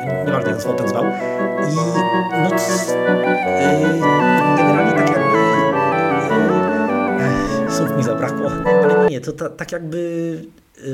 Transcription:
0.07 0.54 F#2 medium
0.07 0.25 E5 medium
0.26 0.33 F#3 medium
0.26 0.34 D4 soft
0.26 0.33 B4 soft
0.26 0.44 D5 medium
0.44 0.52 F#3 medium
0.44 0.52 D4 medium
0.44 0.51 B4 medium
0.44 0.49 C#5 medium
0.55 0.65 D5 medium
0.63 1.11 B2 medium
0.63 1.00 C#5 medium
0.82 0.90 G3 medium
0.82 0.90 E4 medium
0.82 0.89 C#5 medium
1.01 1.08 G3 medium
1.01 1.08 E4 medium
1.01 1.08 C#5 medium
1.01 1.21 F#5 medium
1.20 1.67 B2 medium
1.20 1.75 E5 medium
1.38 1.46 G3 medium
1.38 1.47 E4 soft
1.38 1.45 C#5 medium
1.58 1.64 G3 medium
1.58 1.65 E4 medium
1.58 1.64 C#5 medium
1.75 2.23 A#2 medium
1.75 1.81 C#6 medium
1.94 2.01 F#3 medium
1.94 2.02 E4 medium
1.94 2.01 C#5 medium
1.94 2.30 A#5 medium
2.13 2.20 F#3 medium
2.13 2.20 E4 medium
2.13 2.20 C#5 medium
2.31 2.80 A#2 medium
2.31 2.50 F#5 loud
2.50 2.57 F#3 medium
2.50 2.58 E4 medium
2.50 2.58 C#5 medium
2.50 2.70 E5 loud
2.69 2.76 F#3 medium
2.69 2.77 E4 medium
2.69 2.76 C#5 medium
2.69 2.77 D5 loud
2.78 2.86 E5 medium
2.86 3.36 B2 medium
2.86 3.25 D5 loud
3.06 3.14 F#3 medium
3.06 3.15 D4 medium
3.06 3.13 B4 medium
3.24 3.33 F#3 medium
3.24 3.33 D4 medium
3.24 3.33 B4 medium
3.24 3.44 G5 loud
3.43 3.92 F#2 medium
3.43 3.75 F#5 loud
3.64 3.71 F#3 medium
3.64 3.71 D4 medium
3.64 3.71 B4 medium
3.83 3.90 F#3 medium
3.83 3.90 D4 medium
3.83 3.90 B4 medium
4.01 4.55 B2 medium
4.01 4.22 D3 medium
4.01 4.23 D4 medium
4.01 4.23 D5 medium
4.01 4.21 B5 loud
4.20 4.41 F#3 medium
4.20 4.41 B3 medium
4.20 4.43 B4 medium
4.20 4.59 A5 loud
4.39 4.58 D3 medium
4.39 4.58 D4 medium
4.39 4.58 D5 medium
4.58 5.14 G2 medium
4.58 4.79 D3 medium
4.58 4.80 D4 medium
4.58 4.80 D5 medium
4.58 4.79 G5 loud
4.77 4.98 E3 medium
4.77 4.99 E4 medium
4.77 4.99 B4 medium
4.77 4.98 F#5 loud
4.96 5.15 D3 medium
4.96 5.15 D4 medium
4.96 5.15 D5 medium
4.96 5.09 E5 loud
5.07 5.16 F#5 loud
5.15 5.74 A2 medium
5.15 5.37 C#3 medium
5.15 5.36 C#4 medium
5.15 5.36 C#5 medium
5.15 5.36 C#6 loud
5.34 5.55 E3 medium
5.34 5.55 E4 medium
5.34 5.56 A4 medium
5.34 5.73 B5 loud
5.53 5.71 C#3 medium
5.53 5.72 C#4 medium
5.53 5.72 C#5 medium
5.72 6.31 G2 medium
5.72 5.93 C#3 medium
5.72 5.93 C#4 medium
5.72 5.94 G4 medium
5.72 5.94 A5 loud
5.92 6.12 E3 medium
5.92 6.11 E4 medium
5.92 6.12 A4 medium
5.92 6.13 G5 loud
6.10 6.30 C#3 medium
6.10 6.29 C#4 medium
6.10 6.29 G4 medium
6.10 6.21 F#5 loud
6.22 6.26 G5 medium
6.29 6.88 F#2 medium
6.29 6.50 A3 medium
6.29 6.51 D4 medium
6.29 6.51 F#4 medium
6.29 6.36 B5 loud
6.48 6.70 F#3 medium
6.48 6.70 F#4 medium
6.48 6.70 A4 medium
6.48 6.91 A5 medium
6.69 6.88 A3 medium
6.69 6.88 D4 medium
6.69 6.87 F#4 medium
6.88 7.46 G2 medium
6.88 7.10 B3 medium
6.88 7.10 D4 medium
6.88 7.09 D5 soft
6.88 7.09 G5 medium
7.08 7.30 G3 soft
7.08 7.30 B3 soft
7.08 7.29 B4 soft
7.08 7.20 F#5 medium
7.18 7.29 E5 medium
7.27 7.47 B3 soft
7.27 7.47 D4 soft
7.27 7.47 D5 soft
7.27 7.48 D5 medium
7.47 8.44 A2 medium
7.47 7.69 C#3 medium
7.47 7.69 A3 medium
7.47 8.06 C#5 medium
7.47 7.69 C#5 medium
7.67 7.89 E3 soft
7.67 7.89 C#4 soft
7.67 7.88 A4 soft
7.87 8.08 C#3 soft
7.87 8.09 A3 soft
7.87 8.08 C#5 soft
8.06 8.25 E3 soft
8.06 8.26 C#4 soft
8.06 8.25 A4 soft
8.26 8.47 C#3 soft
8.26 8.48 A3 soft
8.26 8.47 C#5 soft
8.45 8.64 E3 soft
8.45 8.65 C#4 soft
8.45 8.65 A4 soft
8.65 9.08 D3 medium
8.65 9.08 F#3 medium
8.65 8.85 B4 medium
8.65 8.86 A5 medium
8.65 8.71 B5 medium
8.83 9.08 A4 medium
8.83 9.05 F#5 medium
8.83 9.08 A5 medium
9.03 9.08 A5 medium

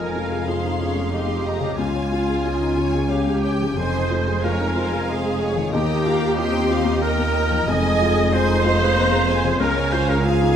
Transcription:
0.00 1.74 F1 soft
0.00 1.74 F2 soft
0.00 1.75 F2 medium
0.00 3.53 F3 soft
0.00 3.66 G#3 soft
0.00 1.74 D#4 soft
0.00 0.43 F4 medium
0.00 1.67 F4 soft
0.00 0.48 A#4 medium
0.00 0.49 A#4 medium
0.00 0.24 D#5 soft
0.00 1.75 F5 medium
0.00 0.44 G#5 soft
0.15 0.41 F4 soft
0.31 0.58 G#4 soft
0.46 0.80 C4 medium
0.46 0.74 F4 soft
0.46 1.13 G#4 medium
0.46 0.80 C5 medium
0.46 1.12 C6 soft
0.64 0.81 D#4 soft
0.80 1.13 C#4 medium
0.80 1.07 F4 soft
0.80 1.12 C#5 medium
0.95 1.22 G#3 soft
1.10 1.44 D#4 medium
1.10 1.78 G4 medium
1.10 1.77 G4 medium
1.10 1.38 D#5 soft
1.10 1.78 D#5 soft
1.10 1.45 C6 medium
1.27 1.55 G#3 soft
1.44 1.78 C4 medium
1.44 1.72 D#5 soft
1.44 1.78 A#5 medium
1.60 3.71 C#3 soft
1.60 1.78 G#4 soft
1.64 3.73 C#4 soft
1.69 3.68 F4 soft
1.77 3.73 C#2 medium
1.77 3.74 C#2 soft
1.77 3.74 C#2 medium
1.77 3.73 C#4 medium
1.77 3.11 F4 medium
1.77 3.10 F4 medium
1.77 2.09 F5 medium
1.77 3.77 G#5 medium
1.77 2.42 G#5 medium
1.95 2.21 C#5 soft
2.10 2.38 F4 soft
2.10 2.43 F5 medium
2.28 2.54 G#4 soft
2.44 2.71 F4 soft
2.44 2.77 D#5 medium
2.44 3.09 G#5 medium
2.61 2.77 D#4 soft
2.76 3.03 F4 soft
2.76 3.10 C#5 medium
2.94 3.21 G#3 soft
3.09 3.78 G4 medium
3.09 3.37 C#5 soft
3.09 3.44 F5 medium
3.26 3.54 G#3 soft
3.44 3.71 C#5 soft
3.44 3.77 G5 medium
3.60 7.49 F3 soft
3.60 3.78 G#4 soft
3.64 5.58 D#4 soft
3.69 5.62 F4 soft
3.73 5.68 F2 medium
3.73 4.09 C4 medium
3.73 5.73 G#4 soft
3.77 5.69 F1 medium
3.77 5.69 F2 medium
3.77 4.42 C5 medium
3.77 4.45 C5 medium
3.77 4.10 D#5 medium
3.77 4.10 G#5 medium
3.77 5.69 G#5 medium
3.94 4.20 D#5 soft
4.10 5.73 G#3 medium
4.10 4.36 F4 soft
4.10 4.43 D#5 medium
4.26 4.52 G#4 soft
4.42 4.69 F4 soft
4.42 5.08 A#4 medium
4.42 5.09 A#4 medium
4.42 4.75 C#5 medium
4.42 5.73 F5 medium
4.60 4.76 D#4 soft
4.75 5.01 F4 soft
4.75 5.06 C5 medium
4.91 5.18 G#3 soft
5.07 5.50 G#4 medium
5.07 5.73 G#4 medium
5.07 5.39 C5 medium
5.07 5.33 D#5 soft
5.23 5.50 G#3 soft
5.40 5.73 C#5 medium
5.40 5.66 D#5 soft
5.55 7.62 D#3 medium
5.55 5.73 G#4 soft
5.59 7.53 D#4 soft
5.63 7.58 F4 soft
5.68 7.69 A#4 soft
5.72 7.65 D#2 medium
5.72 6.36 A#3 medium
5.72 7.04 G4 medium
5.72 7.00 G4 medium
5.72 6.05 D#5 medium
5.72 6.36 G5 medium
5.72 6.36 A#5 medium
5.89 6.15 D#5 medium
6.05 6.31 F4 medium
6.05 6.38 F5 medium
6.22 6.48 A#4 soft
6.37 7.02 C4 medium
6.37 6.63 F4 medium
6.37 8.30 D#5 medium
6.37 6.70 G5 medium
6.37 7.02 C6 medium
6.53 6.69 D#4 soft
6.69 6.95 F4 soft
6.69 7.03 F5 medium
6.84 7.11 A#3 soft
7.01 7.51 A#3 medium
7.01 7.67 A#4 medium
7.01 7.69 A#4 medium
7.01 7.28 D#5 medium
7.01 7.67 G5 medium
7.01 7.68 A#5 medium
7.17 7.45 A#3 soft
7.34 7.62 D#5 medium
7.50 10.55 F3 medium
7.50 7.69 A#4 medium
7.54 9.56 D#4 medium
7.59 9.51 F4 medium
7.64 10.55 G#4 medium
7.64 8.35 D#5 medium
7.68 9.57 F1 medium
7.68 9.57 F2 medium
7.68 8.94 G#3 medium
7.68 8.32 D#5 loud
7.68 8.30 G#5 medium
7.68 8.33 G#5 medium
7.84 8.10 D#5 medium
8.01 8.27 F4 medium
8.17 8.43 G#4 medium
8.31 8.58 F4 medium
8.31 9.61 C5 loud
8.31 9.59 C5 medium
8.31 8.95 D#5 medium
8.31 8.64 G#5 medium
8.31 8.96 C6 medium
8.48 8.65 D#4 soft
8.64 8.90 F4 medium
8.64 9.58 F5 medium
8.81 9.06 G#3 soft
8.95 9.29 A#3 medium
8.95 9.60 C5 medium
8.95 9.22 D#5 medium
8.95 9.29 A#5 medium
9.11 9.38 G#3 medium
9.27 9.61 C4 medium
9.27 9.54 D#5 medium
9.27 9.59 G#5 medium
9.43 10.55 C#3 medium
9.43 9.60 G#4 medium
9.47 10.55 C#4 medium
9.52 10.55 F4 medium
9.56 10.55 C#2 medium
9.56 9.94 A#4 medium
9.56 10.55 C#5 medium
9.56 10.23 C#5 medium
9.56 10.23 F5 medium
9.56 10.23 G#5 medium
9.60 10.55 C#2 medium
9.60 10.24 C#4 medium
9.60 9.93 A#4 loud
9.76 10.02 C#5 medium
9.92 10.18 F4 medium
9.92 10.11 C5 medium
9.92 10.09 C5 medium
10.09 10.35 G#4 medium
10.09 10.26 A#4 medium
10.09 10.25 A#4 medium
10.24 10.55 F4 medium
10.24 10.51 F4 medium
10.24 10.55 G#4 medium
10.24 10.55 F5 medium
10.24 10.55 G#5 medium
10.41 10.55 D#4 soft

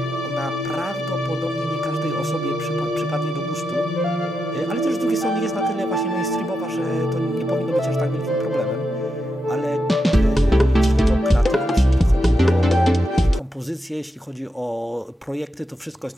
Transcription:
0.00 0.76 C3 medium
0.00 0.76 E4 medium
0.00 9.02 D5 medium
0.00 9.19 D5 medium
0.00 9.19 D6 medium
0.75 2.63 D#3 medium
1.21 2.63 F4 medium
2.63 4.51 F3 medium
3.16 8.26 E4 medium
3.25 9.02 A4 medium
3.72 3.80 D5 medium
3.96 4.02 C5 medium
4.04 4.14 F5 medium
4.19 4.24 F5 medium
4.51 7.02 A#3 medium
5.21 5.35 G5 medium
5.60 5.67 G5 medium
5.92 6.01 A5 medium
6.07 6.12 A5 medium
6.15 8.26 C3 medium
6.15 6.25 A5 medium
6.30 6.35 A5 medium
7.47 7.55 D5 medium
7.71 7.77 C5 medium
7.79 7.89 E5 medium
7.94 7.99 E5 medium
8.26 8.40 C5 medium
8.49 8.59 C5 medium
8.64 8.70 C5 medium
9.43 9.88 A4 medium
9.90 10.00 D5 medium
9.90 snare medium
10.05 10.10 D5 medium
10.05 snare medium
10.13 10.25 F1 loud
10.13 10.46 A3 loud
10.13 12.01 E4 medium
10.13 10.46 E4 medium
10.13 13.39 G4 medium
10.13 10.46 G4 loud
10.13 13.39 G5 medium
10.13 kick loud
10.13 closed hi-hat medium
10.37 10.49 F1 medium
10.37 cross-stick medium
10.37 open hi-hat loud
10.52 11.17 C2 medium
10.52 10.57 A3 medium
10.52 10.57 E4 medium
10.52 10.57 G4 loud
10.60 cross-stick loud
10.60 closed hi-hat medium
10.75 10.95 A3 medium
10.75 10.95 E4 medium
10.75 10.95 G4 loud
10.83 open hi-hat loud
10.99 12.00 A3 medium
10.99 12.00 E4 medium
10.99 12.00 G4 loud
10.99 13.39 D5 medium
10.99 kick medium
10.99 closed hi-hat medium
11.07 closed hi-hat medium
11.22 11.30 D5 medium
11.30 11.42 F1 medium
11.30 kick loud
11.30 open hi-hat loud
11.45 11.52 C5 medium
11.45 closed hi-hat medium
11.45 high bongo medium
11.54 11.64 F5 medium
11.54 cross-stick loud
11.69 11.74 F5 medium
11.69 closed hi-hat medium
11.69 high bongo medium
11.77 11.97 C2 medium
11.77 open hi-hat loud
11.92 closed hi-hat soft
12.01 12.12 A#1 loud
12.01 13.39 F4 medium
12.01 kick loud
12.01 closed hi-hat medium
12.24 12.36 A#1 medium
12.24 cross-stick medium
12.24 open hi-hat loud
12.39 13.04 F2 medium
12.39 12.59 C4 medium
12.39 12.59 D4 medium
12.39 12.59 G4 medium
12.48 cross-stick loud
12.48 closed hi-hat medium
12.63 12.68 C4 medium
12.63 12.68 D4 medium
12.63 12.68 A4 medium
12.71 12.85 G5 loud
12.71 open hi-hat loud
12.71 high bongo medium
12.75 13.39 A#4 loud
12.86 12.91 C4 medium
12.86 12.91 D4 medium
12.86 12.91 A4 medium
12.86 closed hi-hat medium
12.95 closed hi-hat medium
13.10 13.17 G5 medium
13.18 13.30 A#1 medium
13.18 kick loud
13.18 open hi-hat loud
13.33 closed hi-hat medium

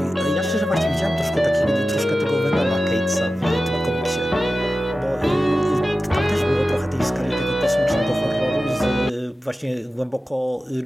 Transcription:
0.00 0.70 F#2 medium
0.00 3.39 A#3 medium
0.00 3.39 E4 medium
0.00 3.39 F#4 medium
0.00 3.39 G#4 medium
0.13 0.36 E4 medium
0.13 0.36 G#4 soft
0.13 0.36 A#4 soft
0.13 0.37 C#5 medium
0.17 0.77 C#5 medium
0.43 0.66 E4 medium
0.43 0.66 G#4 medium
0.43 0.66 A#4 soft
0.43 0.67 D#5 medium
0.73 1.60 E2 medium
0.73 0.92 F#3 medium
0.73 0.92 A#3 medium
0.73 0.95 E4 medium
0.73 0.92 E4 medium
0.73 0.96 G#4 soft
0.73 0.92 G#4 medium
0.73 0.96 A#4 soft
0.73 0.97 E5 medium
0.77 1.37 E5 loud
1.04 1.26 E4 medium
1.04 1.26 G#4 medium
1.04 1.26 A#4 medium
1.04 1.27 C#5 medium
1.33 1.55 E4 medium
1.33 1.56 G#4 medium
1.33 1.56 A#4 soft
1.33 1.56 C#5 medium
1.37 1.66 D5 medium
1.61 2.50 G#2 medium
1.61 1.85 E4 medium
1.61 1.85 G#4 soft
1.61 1.85 A#4 soft
1.61 1.86 C#5 medium
1.68 1.96 C#5 medium
1.92 2.15 E4 medium
1.92 2.15 G#4 soft
1.92 2.15 A#4 soft
1.92 2.16 C#5 medium
1.98 2.25 A#4 medium
2.21 2.44 E4 medium
2.21 2.45 G#4 medium
2.21 2.45 A#4 medium
2.21 2.46 C#5 medium
2.27 2.55 A#4 medium
2.51 3.40 F#2 loud
2.51 2.72 F#3 soft
2.51 2.71 A#3 medium
2.51 2.75 E4 medium
2.51 2.71 E4 medium
2.51 2.75 G#4 medium
2.51 2.71 G#4 medium
2.51 2.75 A#4 medium
2.51 2.76 C#5 medium
2.57 3.15 C#5 loud
2.82 3.05 E4 medium
2.82 3.05 G#4 soft
2.82 3.06 A#4 soft
2.82 3.06 C#5 medium
3.12 3.35 E4 medium
3.12 3.35 G#4 soft
3.12 3.36 A#4 soft
3.12 3.36 C#5 medium
3.16 3.24 C#5 medium
3.41 4.29 E2 medium
3.41 3.60 E3 medium
3.41 3.61 G#3 medium
3.41 3.61 D4 medium
3.41 3.73 D#4 medium
3.41 3.73 F4 medium
3.41 3.64 F#4 medium
3.41 3.61 F#4 medium
3.41 3.73 G4 medium
3.41 3.65 G#4 medium
3.41 3.73 A4 medium
3.41 3.65 B4 medium
3.41 3.66 D5 medium
3.46 4.00 B4 medium
3.71 6.98 D4 medium
3.71 6.98 E4 medium
3.71 3.94 F#4 medium
3.71 6.98 F#4 medium
3.71 3.95 G#4 soft
3.71 6.98 G#4 medium
3.71 3.95 B4 soft
3.71 3.95 D5 medium
4.01 4.24 F#4 medium
4.01 4.24 G#4 medium
4.01 4.24 B4 soft
4.01 4.25 D5 medium
4.05 4.32 B4 medium
4.31 5.19 B1 medium
4.31 4.51 E3 medium
4.31 4.51 G#3 medium
4.31 4.50 D4 medium
4.31 4.54 F#4 medium
4.31 4.50 F#4 medium
4.31 4.54 G#4 medium
4.31 4.55 B4 soft
4.31 4.55 D5 medium
4.36 4.90 B4 medium
4.61 4.84 F#4 medium
4.61 4.84 G#4 medium
4.61 4.84 B4 medium
4.61 4.85 D5 medium
4.90 5.13 F#4 medium
4.90 5.14 G#4 soft
4.90 5.14 B4 medium
4.90 5.15 D5 medium
5.21 6.08 G#1 medium
5.21 5.43 F#4 medium
5.21 5.84 F#4 medium
5.21 5.44 G#4 medium
5.21 5.44 B4 medium
5.21 5.44 D5 medium
5.50 5.73 F#4 medium
5.50 5.73 G#4 soft
5.50 5.74 B4 medium
5.50 5.74 D5 medium
5.79 6.03 F#4 medium
5.79 6.03 G#4 soft
5.79 6.04 B4 soft
5.79 6.04 D5 medium
5.84 5.92 G#4 loud
6.09 6.98 F#1 medium
6.09 6.30 E3 medium
6.09 6.30 G#3 medium
6.09 6.29 D4 medium
6.09 6.33 F#4 medium
6.09 6.29 F#4 medium
6.09 6.33 G#4 medium
6.09 6.75 G#4 loud
6.09 6.33 B4 medium
6.09 6.34 D5 medium
6.39 6.63 F#4 medium
6.39 6.63 G#4 medium
6.39 6.64 B4 soft
6.39 6.64 D5 medium
6.70 6.93 F#4 medium
6.70 6.93 G#4 medium
6.70 6.93 B4 medium
6.70 6.94 D5 medium
7.00 7.87 B1 medium
7.00 7.19 B2 medium
7.00 7.19 D#3 medium
7.00 7.19 A3 medium
7.00 9.09 C#4 medium
7.00 7.19 C#4 medium
7.00 7.23 D#4 medium
7.00 9.09 D#4 medium
7.00 7.23 F#4 medium
7.00 9.09 A4 medium
7.00 7.24 A4 medium
7.00 9.09 B4 medium
7.00 7.24 C#5 medium
7.30 7.53 D#4 medium
7.30 7.53 F#4 soft
7.30 7.53 A4 soft
7.30 7.62 B4 medium
7.30 7.54 C#5 medium
7.60 7.83 D#4 medium
7.60 7.83 F#4 soft
7.60 7.83 A4 medium
7.60 7.84 C#5 medium
7.60 7.92 D5 medium
7.89 8.77 A1 medium
7.89 8.09 B2 medium
7.89 8.09 D#3 medium
7.89 8.08 A3 medium
7.89 8.08 C#4 medium
7.89 8.12 D#4 medium
7.89 8.12 F#4 soft
7.89 8.13 A4 medium
7.89 8.13 C#5 medium
7.93 8.83 D#5 loud
8.20 8.43 D#4 medium
8.20 8.43 F#4 medium
8.20 8.43 A4 medium
8.20 8.44 C#5 medium
8.49 8.72 D#4 medium
8.49 8.72 F#4 medium
8.49 8.73 A4 soft
8.49 8.73 C#5 medium
8.79 9.09 C#2 medium
8.79 9.02 D#4 medium
8.79 9.02 F#4 soft
8.79 9.02 A4 soft
8.79 9.03 C#5 medium
8.83 9.05 B4 medium

